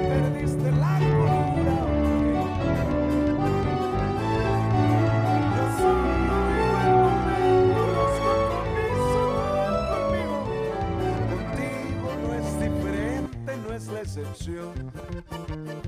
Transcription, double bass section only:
0.14 0.22 D2 medium
0.43 0.51 D2 medium
0.71 0.79 D2 medium
1.00 1.25 A1 medium
1.26 1.53 F#1 medium
1.53 1.79 E1 medium
1.80 2.31 D2 medium
2.32 2.40 F#1 medium
2.59 2.85 E1 medium
2.85 3.38 D2 medium
3.38 3.64 G1 medium
3.64 3.72 F#1 medium
3.91 4.17 G1 medium
4.17 5.72 A1 medium
5.77 7.29 B1 medium
7.33 8.86 A1 medium
8.90 9.65 G1 medium
9.67 10.45 G#1 medium
10.46 12.05 A1 medium
12.08 13.26 D2 soft

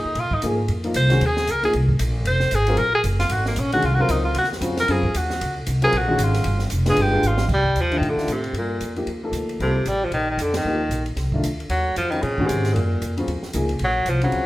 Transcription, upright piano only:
0.42 0.56 F3 medium
0.42 0.57 A#3 medium
0.42 0.57 D#4 medium
0.42 0.58 G#4 medium
0.84 0.94 F3 medium
0.84 0.94 A#3 medium
0.84 0.94 D#4 medium
0.84 0.95 F4 medium
1.09 1.20 D#3 medium
1.09 1.20 G#3 medium
1.09 1.20 C#4 medium
1.09 1.20 F#4 medium
1.62 1.72 F3 medium
1.62 1.73 A#3 medium
1.62 1.73 D#4 medium
1.62 1.73 G#4 medium
2.68 2.77 F#3 medium
2.68 2.78 C4 medium
2.68 2.78 F4 medium
2.68 2.78 A#4 medium
3.73 3.83 D#3 medium
3.73 3.82 G#3 medium
3.73 3.83 C#4 medium
3.73 3.83 F#4 medium
3.98 4.33 F#3 medium
3.98 4.34 C4 medium
3.98 4.34 F4 medium
3.98 4.34 A#4 medium
4.61 4.75 C#3 medium
4.61 4.76 F#3 medium
4.61 4.76 C4 medium
4.61 4.76 F4 medium
4.88 5.02 C#3 medium
4.88 5.03 F#3 medium
4.88 5.03 C4 medium
4.88 5.03 F4 medium
5.82 5.92 F#3 medium
5.82 5.92 C4 medium
5.82 5.92 F4 medium
5.82 5.92 A#4 medium
6.08 6.43 D#3 medium
6.08 6.43 G#3 medium
6.08 6.43 C#4 medium
6.08 6.44 F#4 medium
6.87 7.10 G#3 medium
6.87 7.11 B3 medium
6.87 7.12 D4 medium
6.87 7.12 F4 medium
7.12 7.22 G#3 medium
7.12 7.22 B3 medium
7.12 7.23 D4 medium
7.12 7.23 F4 medium
7.91 8.16 D#3 medium
7.91 8.17 A3 medium
7.91 8.17 D4 medium
7.91 8.17 F4 medium
8.17 8.27 D#3 medium
8.17 8.28 A3 medium
8.17 8.28 D4 medium
8.17 8.28 F4 medium
8.96 9.06 F3 medium
8.96 9.06 A#3 medium
8.96 9.07 D#4 medium
8.96 9.07 G4 medium
9.23 9.58 F3 medium
9.23 9.58 A#3 medium
9.23 9.58 D#4 medium
9.23 9.59 A4 medium
9.61 9.74 G3 medium
9.61 9.75 C4 medium
9.61 9.75 F4 medium
9.61 9.75 A4 medium
10.66 10.80 F3 medium
10.66 10.80 A#3 medium
10.66 10.80 D#4 medium
10.66 10.81 G4 medium
11.34 11.43 D#3 medium
11.34 11.43 A3 medium
11.34 11.44 D4 medium
11.34 11.44 F4 medium
12.12 12.22 C#3 medium
12.12 12.22 F#3 soft
12.12 12.23 C4 soft
12.12 12.23 F4 medium
12.39 12.74 D#3 medium
12.39 12.74 G#3 medium
12.39 12.74 C#4 medium
12.39 12.74 F#4 medium
13.17 13.27 C#3 medium
13.17 13.27 F#3 medium
13.17 13.28 C4 medium
13.17 13.28 F4 medium
13.53 13.68 F3 medium
13.53 13.68 A#3 medium
13.53 13.69 D#4 medium
13.53 13.69 G#4 medium
14.23 14.45 C#3 medium
14.23 14.45 F#3 medium
14.23 14.45 C4 medium
14.23 14.45 F4 medium

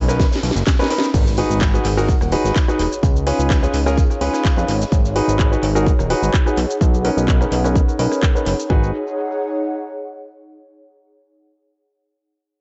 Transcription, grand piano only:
0.08 0.23 C#4 medium
0.08 0.23 D#4 medium
0.08 0.23 A#4 medium
0.08 0.23 B4 loud
0.79 0.88 C#4 loud
0.79 0.88 D#4 medium
0.79 0.88 A#4 medium
0.79 0.88 B4 loud
0.90 1.06 C#4 medium
0.90 1.06 D#4 medium
0.90 1.06 A#4 medium
0.90 1.06 B4 medium
1.38 1.71 D#4 medium
1.38 1.71 F#4 medium
1.38 1.71 G#4 medium
1.38 1.71 B4 medium
1.74 1.88 D#4 medium
1.74 1.88 F#4 medium
1.74 1.88 G#4 medium
1.74 1.88 B4 medium
1.97 2.12 D#4 medium
1.97 2.12 F#4 medium
1.97 2.12 G#4 medium
1.97 2.12 A#4 medium
2.32 2.56 D#4 medium
2.32 2.56 F#4 medium
2.32 2.56 G#4 medium
2.32 2.56 B4 loud
2.68 2.82 D#4 medium
2.68 2.82 F#4 medium
2.68 2.82 G#4 medium
2.68 2.82 B4 medium
3.27 3.60 C#4 medium
3.27 3.60 F4 medium
3.27 3.60 G#4 medium
3.27 3.60 B4 medium
3.63 3.77 C#4 medium
3.63 3.77 F4 medium
3.63 3.77 G#4 medium
3.63 3.77 B4 medium
3.86 4.00 C#4 medium
3.86 4.00 F4 medium
3.86 4.00 G#4 medium
3.86 4.01 A#4 medium
4.21 4.45 C#4 medium
4.21 4.45 F4 medium
4.21 4.45 G#4 medium
4.21 4.45 B4 loud
4.57 4.71 C#4 medium
4.57 4.71 F4 medium
4.57 4.71 G#4 medium
4.57 4.71 B4 medium
5.16 5.49 D#4 medium
5.16 5.49 F#4 medium
5.16 5.49 G#4 medium
5.16 5.49 B4 loud
5.52 5.66 D#4 medium
5.52 5.66 F#4 medium
5.52 5.66 G#4 medium
5.52 5.66 B4 medium
5.75 5.89 D#4 medium
5.75 5.89 F#4 medium
5.75 5.89 G#4 medium
5.75 5.89 A#4 loud
6.10 6.34 D#4 medium
6.10 6.34 F#4 medium
6.10 6.34 G#4 medium
6.10 6.34 B4 loud
6.46 6.56 D#4 medium
6.46 6.56 F#4 medium
6.46 6.56 G#4 medium
6.46 6.56 B4 medium
7.05 7.38 C#4 medium
7.05 7.38 D#4 medium
7.05 7.38 A#4 medium
7.05 7.38 B4 loud
7.41 7.55 C#4 medium
7.41 7.55 D#4 medium
7.41 7.55 A#4 medium
7.41 7.55 B4 medium
7.64 7.78 C#4 medium
7.64 7.78 D#4 medium
7.64 7.78 A#4 medium
7.64 7.78 B4 loud
7.99 8.23 C#4 medium
7.99 8.23 D#4 medium
7.99 8.23 A#4 medium
7.99 8.23 B4 loud
8.35 8.49 C#4 medium
8.35 8.49 D#4 medium
8.35 8.49 A#4 medium
8.35 8.49 B4 medium
8.70 8.88 D#4 medium
8.70 8.88 F#4 medium
8.70 8.88 G#4 medium
8.70 8.88 B4 medium

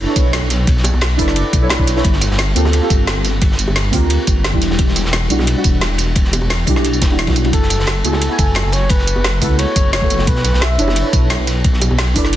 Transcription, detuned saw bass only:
0.16 0.41 B1 loud
0.42 0.66 B1 loud
0.68 0.92 B1 loud
0.93 1.18 B1 medium
1.19 1.44 F#1 loud
1.53 1.78 B1 loud
1.79 2.03 B1 loud
2.05 2.29 G1 loud
2.30 2.55 G1 loud
2.56 2.81 D2 loud
2.90 3.15 G1 loud
3.16 3.40 G1 loud
3.42 3.66 G1 loud
3.68 3.92 G1 loud
3.93 4.18 D2 loud
4.28 4.52 G1 loud
4.54 4.78 E1 loud
4.79 5.03 E1 loud
5.05 5.29 E1 medium
5.30 5.55 B1 medium
5.65 5.89 E1 loud
5.90 6.15 E1 loud
6.16 6.41 E1 loud
6.42 6.66 E1 loud
6.67 7.03 B1 medium
7.02 7.29 E1 medium
7.28 7.52 B1 loud
7.53 7.78 F#1 loud
7.79 8.03 F#1 medium
8.05 8.29 C#2 medium
8.39 8.63 F#1 loud
8.65 8.89 F#1 loud
8.90 9.15 F#1 loud
9.16 9.40 F#1 loud
9.42 9.66 C#2 loud
9.76 10.01 F#1 loud
10.02 10.26 F#1 loud
10.27 10.52 B1 loud
10.53 10.78 B1 medium
10.79 11.03 F#1 medium
11.13 11.38 B1 loud
11.39 11.63 B1 loud
11.65 11.89 B1 loud
11.91 12.15 B1 loud
12.16 12.37 F#1 loud

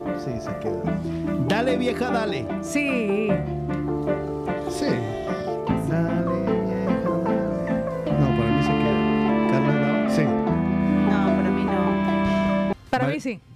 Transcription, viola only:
0.08 0.16 D4 soft
0.46 0.54 D4 soft
0.87 0.95 D4 soft
1.27 1.35 D4 soft
1.68 1.76 D4 soft
2.10 2.18 D4 medium
2.50 2.58 D4 soft
2.89 2.97 D4 soft
3.30 3.38 D4 medium
3.69 3.77 D4 soft
4.09 4.17 D4 medium
4.48 4.56 D4 medium
4.88 4.96 D4 medium
5.29 5.37 D4 medium
5.69 5.77 C4 medium
6.09 6.17 C4 medium
6.49 6.57 C4 medium
6.89 6.97 C4 medium
7.29 7.37 C4 medium
7.70 7.78 C4 medium
8.09 9.30 F4 medium
9.28 9.70 E4 medium
9.68 10.09 D4 medium
10.07 10.48 C4 medium
10.48 11.70 B3 medium
11.69 12.73 E4 medium

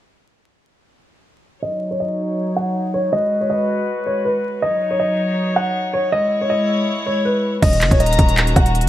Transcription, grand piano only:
1.63 1.89 D#5 medium
1.91 1.98 C#5 medium
2.00 2.53 D#5 medium
2.56 2.92 F#5 medium
2.94 3.09 C#5 medium
3.13 3.40 D#5 loud
3.41 3.48 C#5 medium
3.50 4.03 D#5 medium
4.06 4.21 C#5 medium
4.25 4.60 B4 medium
4.62 4.89 D#5 loud
4.91 4.98 C#5 medium
5.00 5.53 D#5 medium
5.56 5.91 F#5 medium
5.93 6.09 C#5 medium
6.12 6.39 D#5 loud
6.41 6.48 C#5 medium
6.50 7.03 D#5 medium
7.06 7.21 C#5 medium
7.25 7.60 B4 medium
7.62 7.89 D#5 loud
7.91 7.98 C#5 medium
8.00 8.53 D#5 medium
8.56 8.89 F#5 medium

